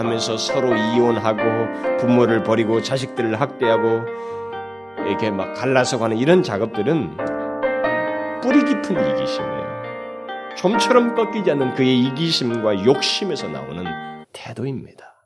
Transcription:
<<
  \new Staff \with { instrumentName = "Clean electric guitar" } { \time 4/4 \key f \mixolydian \tempo 4 = 68 f8 c'8 g'8 c'8 f'8 g'8 c'8 g'8 | g,8 bes8 g'8 bes8 ees'8 g'8 bes8 g'8 | bes,8 bes8 a'8 bes8 d'8 a'8 bes8 g'16 a'16 | r8 bes8 g'8 bes8 ees'8 g'8 bes8 g'8 | }
  \new Staff \with { instrumentName = "Grand piano" } { \time 4/4 \key f \mixolydian r8 <c' c''>16 <ees' ees''>8. <d' d''>8 <c' c''>2 | <bes bes'>2 r2 | r8 <c' c''>16 <ees' ees''>8. <d' d''>8 <c' c''>2 | bes'2 r2 | }
  \new Staff \with { instrumentName = "Grand piano" } { \time 4/4 \key f \mixolydian <g a f'>4. <g a f'>8 r2 | r4. <g bes ees'>8 r2 | <a c' d'>8 r2. r8 | <g bes ees'>8 r2. r8 | }
  \new Staff \with { instrumentName = "Fingered electric bass" } { \clef bass \time 4/4 \key f \mixolydian f,,8. f,,16 f,,4. f,,4. | g,,8. g,,16 g,,2 f,,8 a,,8 | bes,,8. bes,,16 bes,,4. bes,,4. | ees,8. ees,16 ees,2 d,8 ees,8 | }
>>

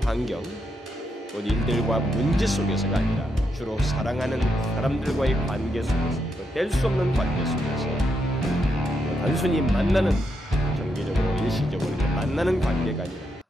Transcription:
<<
  \new Staff \with { instrumentName = "Distorted electric guitar" } { \clef bass \time 4/4 \key d \minor \tempo 4 = 71 r4. r16 d,4 g,8. a,16 d,16 | r8 d,16 d,8 a,8 d,8 d,16 d,8 e,16 r8. | c8 d,16 e,16 d,8 c8 f,16 d,8. f,8 g,8 | r8 d,16 d,8 a,8 d,8 d,16 d,8 e,16 r8. | }
  \new Staff \with { instrumentName = "Distorted electric guitar" } { \clef bass \time 4/4 \key d \minor r4. r16 d,4 g,8. a,16 d,16 | r8 d,16 d,8 a,8 d,8 d,16 d,8 e,16 r8. | c8 d,16 e,16 d,8 c8 f,16 d,8. f,8 g,8 | r8 d,16 d,8 a,8 d,8 d,16 d,8 e,16 r8. | }
  \new Staff \with { instrumentName = "Overdriven electric guitar" } { \clef bass \time 4/4 \key d \minor r4. r16 d,4 g,8. a,16 d,16 | r8 d,16 d,8 a,8 d,8 d,16 d,8 e,16 r8. | c8 d,16 e,16 d,8 c8 f,16 d,8. f,8 g,8 | r8 d,16 d,8 a,8 d,8 d,16 d,8 e,16 r8. | }
  \new Staff \with { instrumentName = "Picked electric bass" } { \clef bass \time 4/4 \key d \minor r4. r16 d,,4 g,,8. a,,16 d,,16 | r8 d,,16 d,,8 a,,8 d,,8 d,,16 d,,8 e,,16 r8. | c,8 d,,16 e,,16 d,,8 c,8 f,,16 d,,8. f,,8 g,,8 | r8 d,,16 d,,8 a,,8 d,,8 d,,16 d,,8 e,,16 r8. | }
  \new DrumStaff \with { instrumentName = "Drums" } \drummode { \time 4/4 <bd cymr>8 cymr8 cymr8 cymr16 bd16 <cymr sn>8 cymr16 bd16 cymr8 <bd cymr>8 | <bd cymr>8 <bd cymr>8 cymr16 bd16 cymr8 <cymr sn>16 bd16 cymr8 <bd cymr>8 cymr8 | <bd cymr>8 <bd cymr>8 cymr8 <bd cymr>8 <cymr sn>16 bd16 cymr8 tommh8 bd16 bd16 | <cymc bd>8 <bd cymr>8 cymr16 bd16 cymr8 <cymr sn>16 bd16 cymr8 <bd cymr>8 <cymr sn>8 | }
>>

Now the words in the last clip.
환경, 곧 일들과 문제 속에서가 아니라 주로 사랑하는 사람들과의 관계 속에서, 그뗄수 없는 관계 속에서, 그리고 단순히 만나는 정기적으로 일시적으로 이렇게 만나는 관계가 아니라